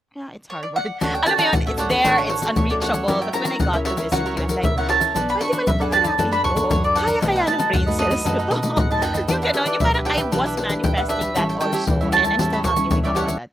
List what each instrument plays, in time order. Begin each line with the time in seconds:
0.50 mandolin C#5
0.63 mandolin D5
0.76 mandolin F#5
1.01 analog synth bass D2, nylon-string guitar D3 C#4 F#4 A4, cavaquinho D4 A4 C#5 F#5, pandeiro, shaker, surdo
1.14 mandolin G5, pandeiro, shaker
1.26 nylon-string guitar C#4 F#4 A4, cavaquinho D4 A4 C#5 F#5, mandolin A5, pandeiro, shaker
1.38 cavaquinho D4 A4 C#5 F#5, mandolin A5, pandeiro, shaker
1.53 analog synth bass A1, nylon-string guitar A3, mandolin F#5, pandeiro, shaker, surdo
1.66 nylon-string guitar C#4 F#4 A4, cavaquinho A4 C#5 F#5, mandolin E5, pandeiro, shaker
1.77 cavaquinho D4 A4 C#5 F#5, mandolin D5, pandeiro
1.90 nylon-string guitar C#4 F#4 A4, cavaquinho A4 C#5 F#5, pandeiro, shaker
2.04 analog synth bass A1, nylon-string guitar D3 C#4 F#4 A4, cavaquinho D4 A4 C#5 F#5, mandolin C#5, pandeiro, shaker, surdo
2.18 cavaquinho D4 A4 C#5 F#5, pandeiro, shaker
2.29 cavaquinho D4 A4 C#5 F#5, pandeiro
2.42 nylon-string guitar C#4 F#4 A4, pandeiro, shaker
2.56 analog synth bass E2, nylon-string guitar A3, mandolin C#5, pandeiro, shaker, surdo
2.69 nylon-string guitar C#4 F#4 A4, cavaquinho A4 C#5 F#5, mandolin D5, pandeiro, shaker
2.81 cavaquinho D4 A4 C#5 F#5, mandolin F#5, pandeiro
2.93 cavaquinho A4 C#5 F#5, pandeiro, shaker
3.08 analog synth bass F#2, nylon-string guitar F#3 C#4 E4 A#4, cavaquinho F#4 A#4 C#5 E5, pandeiro, shaker, surdo
3.22 mandolin G5, pandeiro, shaker
3.33 nylon-string guitar C#4 E4 A#4, cavaquinho F#4 A#4 C#5 E5, mandolin A#5, pandeiro, shaker
3.45 cavaquinho F#4 A#4 C#5 E5, mandolin A#5, pandeiro, shaker
3.60 analog synth bass C#2, nylon-string guitar C#3, mandolin F#5, pandeiro, shaker, surdo
3.73 nylon-string guitar C#4 E4 A#4, cavaquinho A#4 C#5 E5, mandolin E5, pandeiro, shaker
3.85 cavaquinho F#4 A#4 C#5 E5, mandolin E5, pandeiro
3.97 nylon-string guitar C#4 E4 A#4, cavaquinho A#4 C#5 E5, pandeiro, shaker
4.12 analog synth bass C#2, nylon-string guitar F#3 C#4 E4 A#4, cavaquinho F#4 A#4 C#5 E5, mandolin F#5, pandeiro, shaker, surdo
4.25 cavaquinho F#4 A#4 C#5 E5, pandeiro, shaker
4.36 cavaquinho F#4 A#4 C#5 E5, pandeiro, surdo
4.49 nylon-string guitar C#4 E4 A#4, pandeiro, shaker
4.63 analog synth bass C#2, nylon-string guitar C#3, mandolin E5, pandeiro, shaker, surdo
4.77 nylon-string guitar C#4 E4 A#4, cavaquinho A#4 C#5 E5, mandolin F#5, pandeiro, shaker
4.88 cavaquinho F#4 A#4 C#5 E5, mandolin A5, pandeiro
5.00 cavaquinho A#4 C#5 E5, pandeiro, shaker
5.14 analog synth bass B1, nylon-string guitar B3 D4 A4 C#5, cavaquinho D4 A4 B4 D5, pandeiro, shaker, surdo
5.29 mandolin B5, pandeiro, shaker
5.39 cavaquinho D4 A4 B4 D5, nylon-string guitar D4 A4 C#5, mandolin C#6, pandeiro
5.52 cavaquinho D4 A4 B4 D5, pandeiro, shaker
5.67 analog synth bass F#2, nylon-string guitar F#3, mandolin E5, pandeiro, shaker, surdo
5.80 nylon-string guitar D4 A4 C#5, cavaquinho A4 B4 D5, mandolin F#5, pandeiro, shaker
5.91 cavaquinho D4 A4 B4 D5, mandolin A5, pandeiro, shaker
6.04 cavaquinho A4 B4 D5, pandeiro, shaker
6.18 analog synth bass F#2, nylon-string guitar B3 D4 A4 C#5, cavaquinho D4 A4 B4 D5, pandeiro, shaker, surdo
6.31 cavaquinho D4 A4 B4 D5, mandolin B5, pandeiro, shaker
6.43 cavaquinho D4 A4 B4 D5, mandolin C#6, pandeiro, surdo
6.56 nylon-string guitar D4 A4 C#5, pandeiro, shaker
6.70 analog synth bass F#2, nylon-string guitar F#3, mandolin C#5, pandeiro, shaker, surdo
6.83 nylon-string guitar D4 A4 C#5, cavaquinho A4 B4 D5, mandolin D5, pandeiro, shaker
6.95 cavaquinho D4 A4 B4 D5, mandolin F#5, pandeiro
7.07 cavaquinho A4 B4 D5, pandeiro, shaker
7.21 analog synth bass B1, nylon-string guitar B2 A3 D#4 F#4, cavaquinho D#4 A4 B4 D#5, pandeiro, shaker, surdo
7.36 mandolin G5, pandeiro, shaker
7.46 nylon-string guitar A3 D#4 F#4, cavaquinho D#4 A4 B4 D#5, mandolin A5, pandeiro, shaker
7.58 cavaquinho D#4 A4 B4 D#5, pandeiro, shaker
7.73 analog synth bass F#2, nylon-string guitar F#3, mandolin F#5, pandeiro, shaker, surdo
7.86 nylon-string guitar A3 D#4 F#4, cavaquinho A4 B4 D#5, pandeiro, shaker
7.98 cavaquinho D#4 A4 B4 D#5, mandolin D#5, pandeiro
8.10 cavaquinho A4 B4 D#5, pandeiro, shaker
8.24 analog synth bass F#2, nylon-string guitar B2 A3 D#4 F#4, cavaquinho D#4 A4 B4 D#5, pandeiro, shaker, surdo
8.39 cavaquinho D#4 A4 B4 D#5, pandeiro, shaker
8.50 analog synth bass B2, cavaquinho D#4 A4 B4 D#5, pandeiro
8.63 nylon-string guitar A3 D#4 F#4, pandeiro, shaker
8.77 analog synth bass A2, nylon-string guitar F#3, mandolin F#5, pandeiro, shaker, surdo
8.90 nylon-string guitar A3 D#4 F#4, cavaquinho A4 B4 D#5, mandolin A5, pandeiro, shaker
9.01 analog synth bass F#2, cavaquinho D#4 A4 B4 D#5, mandolin G5, pandeiro, shaker
9.14 cavaquinho A4 B4 D#5, pandeiro, shaker
9.28 analog synth bass E2, nylon-string guitar E3 D4 G4 B4, cavaquinho D4 G4 B4 E5, pandeiro, shaker, surdo
9.42 mandolin F#5, pandeiro, shaker
9.54 cavaquinho D4 G4 B4 E5, nylon-string guitar D4 G4 B4, mandolin E5, pandeiro, shaker
9.66 cavaquinho D4 G4 B4 E5, mandolin D5, pandeiro, shaker
9.80 analog synth bass B1, nylon-string guitar B2, mandolin E5, pandeiro, shaker, surdo
9.94 nylon-string guitar D4 G4 B4, cavaquinho G4 B4 E5, pandeiro, shaker
10.05 cavaquinho D4 G4 B4 E5, mandolin G5, pandeiro
10.17 cavaquinho G4 B4 E5, pandeiro, shaker
10.32 analog synth bass B1, nylon-string guitar E3 D4 G4 B4, cavaquinho D4 G4 B4 E5, pandeiro, shaker, surdo
10.45 cavaquinho D4 G4 B4 E5, pandeiro, shaker
10.57 cavaquinho D4 G4 B4 E5, pandeiro
10.70 nylon-string guitar D4 G4 B4, pandeiro, shaker
10.84 analog synth bass A#1, mandolin G5, pandeiro, shaker, surdo
10.97 nylon-string guitar D4 G4 B4, cavaquinho G4 B4 E5, mandolin F#5, pandeiro, shaker
11.08 cavaquinho D4 G4 B4 E5, mandolin E5, pandeiro, shaker
11.21 cavaquinho G4 B4 E5, pandeiro, shaker
11.35 analog synth bass A1, nylon-string guitar A2 G3 C#4 E4, cavaquinho G4 A4 C#5 E5, pandeiro, shaker, surdo
11.49 mandolin G5, pandeiro, shaker
11.60 nylon-string guitar G3 C#4 E4, cavaquinho G4 A4 C#5 E5, mandolin G5, pandeiro, shaker
11.73 cavaquinho G4 A4 C#5 E5, pandeiro, shaker
11.87 analog synth bass E2, nylon-string guitar E3, pandeiro, shaker, surdo
12.01 nylon-string guitar G3 C#4 E4, cavaquinho A4 C#5 E5, pandeiro, shaker
12.12 cavaquinho G4 A4 C#5 E5, mandolin A5, pandeiro, shaker
12.24 nylon-string guitar G3 C#4 E4, cavaquinho A4 C#5 E5, pandeiro, shaker
12.39 analog synth bass E2, nylon-string guitar A2 G3 C#4 E4, cavaquinho G4 A4 C#5 E5, pandeiro, shaker, surdo
12.52 cavaquinho G4 A4 C#5 E5, mandolin B5, pandeiro, shaker
12.64 cavaquinho A4 C#5 E5, mandolin C#6, pandeiro, shaker, surdo
12.76 nylon-string guitar G3 C#4 E4, pandeiro, shaker
12.91 analog synth bass E2, nylon-string guitar E3, mandolin C#5, pandeiro, shaker, surdo
13.03 nylon-string guitar G3 C#4 E4, cavaquinho A4 C#5 E5, mandolin D5, pandeiro, shaker
13.15 cavaquinho G4 A4 C#5 E5, mandolin F#5, pandeiro, shaker
13.27 cavaquinho A4 C#5 E5, pandeiro, shaker